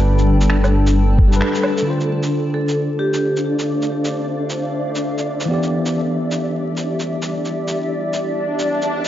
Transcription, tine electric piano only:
X:1
M:4/4
L:1/16
Q:"Swing 16ths" 1/4=132
K:Ddor
V:1 name="Tine electric piano"
[G,DAB]8- [G,DAB]3 [G,DAB]4- [G,DAB] | [D,DFc]16- | [D,DFc]16 | [E,B,Gd]16- |
[E,B,Gd]16 |]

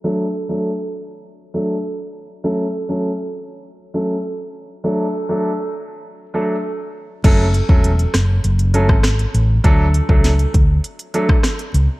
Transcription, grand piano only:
X:1
M:4/4
L:1/16
Q:1/4=100
K:F#m
V:1 name="Grand piano"
[F,A,DA] z2 [F,A,DA] z6 [F,A,DA] z4 z | [F,A,CA] z2 [F,A,CA] z6 [F,A,CA] z4 z | [F,A,DA] z2 [F,A,DA] z6 [F,A,DA] z4 z | [F,A,CA] z2 [F,A,CA] z6 [F,A,CA] z4 z |
[F,A,DA] z2 [F,A,DA] z6 [F,A,DA] z4 z |]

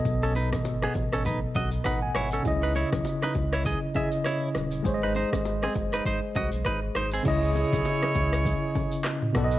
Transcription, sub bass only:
X:1
M:4/4
L:1/16
Q:"Swing 16ths" 1/4=100
K:C#m
V:1 name="Sub bass" clef=bass
B,,,3 G,,,3 A,,,4 B,,,2 A,,,2 G,,,2 | C,,3 B,,, z2 C,,3 z4 z D,,,2 | G,,,3 G,,,3 F,,,2 G,,, z ^B,,, =B,,, G,,,2 G,,,2 | C,,3 B,,, z2 C,,3 z4 z B,,,2 |]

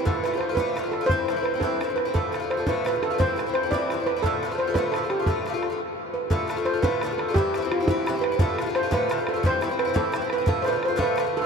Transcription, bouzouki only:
X:1
M:6/8
L:1/16
Q:3/8=115
K:Ddor
V:1 name="Bouzouki"
[A,,D,A,F]2 [A,,D,A,F] [D,A,F]2 [D,A,F] [A,,D,A,F]2 [A,,D,A,F] [D,A,F]2 [D,A,F] | [G,,E,CE]2 [G,,E,CE] [E,CE]2 [E,CE] [G,,E,CE]2 [G,,E,CE] [E,CE]2 [E,CE] | [A,,D,A,F]2 [A,,D,A,F] [D,A,F]2 [D,A,F] [A,,D,A,F]2 [A,,D,A,F] [D,A,F]2 [D,A,F] | [G,,E,CE]2 [G,,E,CE] [E,CE]2 [E,CE] [G,,E,CE]2 [G,,E,CE] [E,CE]2 [E,CE] |
[A,,D,A,F]2 [A,,D,A,F] [D,A,F]2 [D,A,F] [A,,D,A,F]2 [A,,D,A,F] [D,A,F]2 [D,A,F] | [A,,D,A,F]2 [A,,D,A,F] [D,A,F]2 [D,A,F] z6 | [A,,D,A,F]2 [A,,D,A,F] [D,A,F]2 [D,A,F] [A,,D,A,F]2 [A,,D,A,F] [D,A,F]2 [D,A,F] | [G,,E,CE]2 [G,,E,CE] [E,CE]2 [E,CE] [G,,E,CE]2 [G,,E,CE] [E,CE]2 [E,CE] |
[A,,D,A,F]2 [A,,D,A,F] [D,A,F]2 [D,A,F] [A,,D,A,F]2 [A,,D,A,F] [D,A,F]2 [D,A,F] | [G,,E,CE]2 [G,,E,CE] [E,CE]2 [E,CE] [G,,E,CE]2 [G,,E,CE] [E,CE]2 [E,CE] | [A,,D,A,F]2 [A,,D,A,F] [D,A,F]2 [D,A,F] [A,,D,A,F]2 [A,,D,A,F] [D,A,F]2 F |]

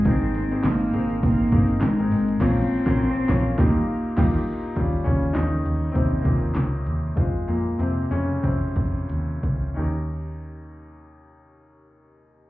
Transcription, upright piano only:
X:1
M:4/4
L:1/16
Q:"Swing 16ths" 1/4=100
K:Ebmix
V:1 name="Upright piano"
[B,CEAB]3 [B,CEAc]3 [B,CEAB]4 [B,CEAB]3 [B,CEAB]3 | [B,,F,B,DFBd]2 z [B,DFB]2 z [B,DFBd]2 [B,,B,EFGB]2 z2 [B,EFGB]2 z2 | z2 [D,D]2 [E,E]4 [C,C]2 [B,,B,]4 z2 | z2 [B,,B,]2 [C,C]2 [D,D]2 [C,C]6 z2 |
[DEGB]16 |]
V:2 name="Upright piano" clef=bass
[A,,E,]6 z8 z2 | z16 | [G,DF]6 z8 z2 | [A,CF]6 z8 z2 |
E,,16 |]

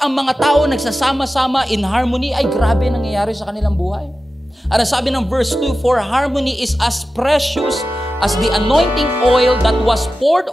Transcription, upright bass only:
X:1
M:4/4
L:1/8
Q:"Swing" 1/4=117
K:G
V:1 name="Upright bass" clef=bass
z2 D,,3 z D,,2- | D,, z D,,3 z D,,2- | D,, z D,,3 z D,,2- | D,, z D,,3 z D,,2 |
G,,,3 z B,,,3 z |]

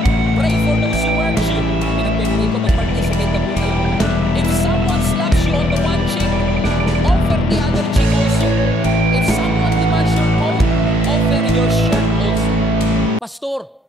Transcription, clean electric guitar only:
X:1
M:6/8
L:1/8
Q:3/8=45
K:Amix
V:1 name="Clean electric guitar" clef=bass
[A,,E,G,C] E, E, G, C G, | E, G, G, D E D | E, G, G, D E D | A,, E, E, G, C G, |
A,, E, E, G, C G, |]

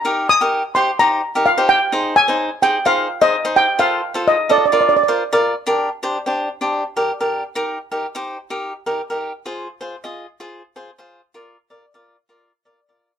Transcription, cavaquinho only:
X:1
M:4/4
L:1/16
Q:1/4=127
K:Eb
V:1 name="Cavaquinho"
[EGB]2 z [EGB]2 z [EGc] z [EGc]2 z [EGB] z [EGc]2 z | [EAc]2 z [EAc]2 z [EAc] z [EAc]2 z [EAc] z [EAc]2 z | [F=Ac]2 z [FAc]2 z [FAe] z [FBd]2 z [FBc] z [FBd]2 z | [DGB]2 z [DGc] z [DGc]2 z [DGc]2 z [DGB] z [DGB]2 z |
[EGB]2 z [EGB] z [EGc]2 z [EGB]2 z [EGB] z [EGB]2 z | [FAc]2 z [FAc] z [FAe]2 z [FAc]2 z [FAc] z [FAc]2 z | [FBd]2 z [FBd] z [FBd]2 z [FBd]2 z [FBd] z [FBd]2 z |]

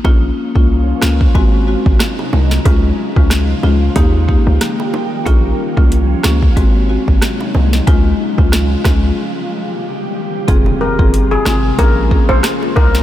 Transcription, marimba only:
X:1
M:4/4
L:1/16
Q:"Swing 16ths" 1/4=92
K:Bbdor
V:1 name="Marimba"
[B,DF]3 [B,DF]3 [B,DF]2 [A,C_G]2 [A,CG] z4 z | [A,DF]3 [A,DF]3 [A,DF]2 [B,EG]2 [B,EG] z4 z | [B,DF]3 [B,DF]3 [B,DF]2 [A,C_G]2 [A,CG] z4 z | [A,DF]3 [A,DF]3 [A,DF]2 z8 |
[CFA]3 [CFA]3 [CFA]2 [B,DA]2 [B,DA] z4 z |]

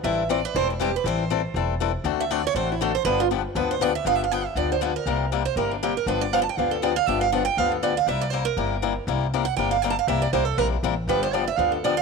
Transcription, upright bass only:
X:1
M:4/4
L:1/8
Q:"Swing" 1/4=239
K:C
V:1 name="Upright bass" clef=bass
A,,,4 E,,,4 | A,,,4 E,,,4 | D,,4 A,,,4 | G,,,4 D,,4 |
G,,,4 D,,4 | C,,4 G,,,4 | G,,,4 D,,4 | G,,,4 D,,4 |
C,,4 G,,,4 | C,,4 G,,,4 | C,,2 C,,2 _B,,,2 A,,,2 | G,,,4 D,,4 |]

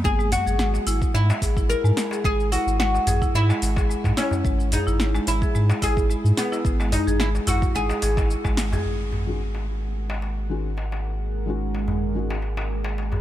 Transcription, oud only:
X:1
M:4/4
L:1/8
Q:"Swing 16ths" 1/4=109
K:Elyd
V:1 name="Oud"
G F3 E2 A2 | G F F2 E3 C- | C D2 E2 G2 B,- | B, D E F G2 z2 |
z8 | z8 |]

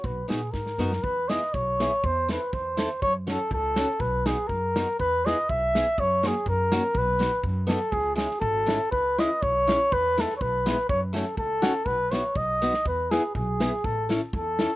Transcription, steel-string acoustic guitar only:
X:1
M:2/4
L:1/8
Q:"Swing" 1/4=122
K:B
V:1 name="Steel-string acoustic guitar"
z [B,DF] z [B,DF] | [K:E] z [B,EG] z [B,EG] | z [=CEA] z [CEA] | z [CFA] z [CFA] |
z [B,DF] z [B,DF] | z [B,EG] z [B,EG] | z [^A,CF] z [A,CF] | z [B,DF] z [B,DF] |
z [G,CE] z [G,CE] | z [G,CE] z [G,CE] | z [G,B,E] z [G,B,E] | z [A,CF] z [A,CF] |
z [B,EF] z [B,DF] | z [B,EG] z [B,EG] | z [CEA] z [CEA] |]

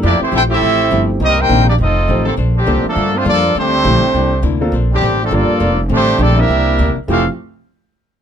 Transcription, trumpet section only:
X:1
M:4/4
L:1/8
Q:"Swing" 1/4=204
K:F
V:1 name="Trumpet section"
[B,EGd] [A,EGc] [EAcg] [CGAe]4 z | [CGB_e] [_EBcg]2 [B,EGd] [CFAe]3 z | z [CDG]2 [B,DA]2 [A,DFc] [B,FAd]2 | [A,DGc]6 z2 |
z [CDG]2 [CDA] [B,FAd]3 z | [A,DGc]2 [CGAd] [DGBe]4 z | [CGAf] z6 z |]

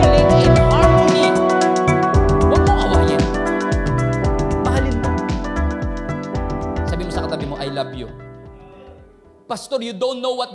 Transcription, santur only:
X:1
M:4/4
L:1/16
Q:"Swing 16ths" 1/4=114
K:Em
V:1 name="Santur"
b2 z E e2 F z2 f z B E z E F | z3 D B2 E z2 d E B z2 e2- | e2 z D B2 E z2 d E B z2 e2- | e2 z D B2 E z2 d E B z2 e2- |
e2 z D B2 E z2 d e e D E z2 |]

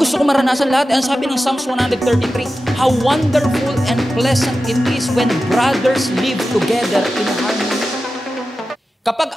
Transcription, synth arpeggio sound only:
X:1
M:4/4
L:1/16
Q:1/4=137
K:Bphr
V:1 name="Synth arpeggio sound"
B, F z B, z D C z C B, B, D B, F D B, | B, F z B, z D C z C B, A, B, B, z C A, | B, F z B, z D C z C B, A, B, B, z C A, | B, F z B, z D C z C B, A, B, B, z C A, |
B, F z B, z D C z C B, B, C B, z A, D |]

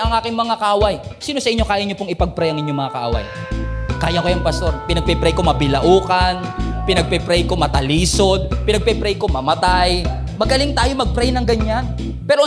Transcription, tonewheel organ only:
X:1
M:4/4
L:1/16
Q:"Swing 16ths" 1/4=78
K:Ador
V:1 name="Tonewheel organ"
z16 | z [A,,E,] [A,CE] z2 [A,,E,] [A,CE] [CE] z [A,,E,] [A,CE] [A,,E,] z [A,,E,] [A,CE] [A,,E,] | z [A,,E,] [A,CE] z2 [A,,E,] [A,CE] [CE] z [A,,E,] [A,CE] [A,,E,] z [A,,E,] [A,CE] [A,,E,] | z [A,,E,] [A,CE] z2 [A,,E,] [A,CE] [CE] z [A,,E,] [A,CE] [A,,E,] z [A,,E,] [A,CE] [A,,E,] |]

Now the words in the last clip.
ang aking mga kaaway. Sino sa inyo kaya niyo pong ipag-pray ang inyong mga kaaway? Kaya ko yan, pastor. Pinagpe-pray ko mabilaukan, pinagpe-pray ko matalisod, pinagpe-pray ko mamatay. Magaling tayo mag-pray ng ganyan. Pero